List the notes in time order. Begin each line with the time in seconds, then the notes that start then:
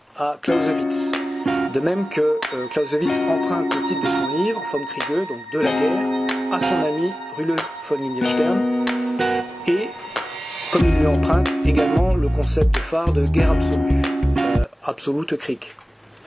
0.48 C#4 F4 F#4 A#5
0.52 D#5
1.14 clap
1.46 C#4 F4 F#4 F5
2.43 clap
3.05 C#4 F4 F#4
3.10 D#5
3.72 clap
4.03 C#4 F4 F#4 F5
5.01 clap
5.63 C4 F#4 G#4
5.67 D#5
6.30 clap
6.61 C4 F#4 G#4 F5
7.59 clap
8.21 B3 F#4 A#4
8.25 D#5
8.88 clap
9.19 B3 F#4 A#4 F#5
9.52 reverse cymbal
10.17 clap
10.79 D#2 C#4 F4 F#4, kick, shaker
10.83 D#5
11.14 shaker
11.33 C#2, shaker
11.46 clap, shaker
11.65 C#2
11.77 C#4 F4 F#4 F5, shaker
11.97 A#1, kick, shaker
12.11 shaker
12.43 shaker
12.61 kick, shaker
12.75 clap, shaker
13.07 D#2, shaker
13.26 shaker
13.37 C#4 F4 F#4, kick, shaker
13.42 D#5
13.72 shaker
13.90 C#2, shaker
14.04 clap, shaker
14.23 C#2
14.36 C#4 F4 F#4 F5, shaker
14.55 A#1, kick, shaker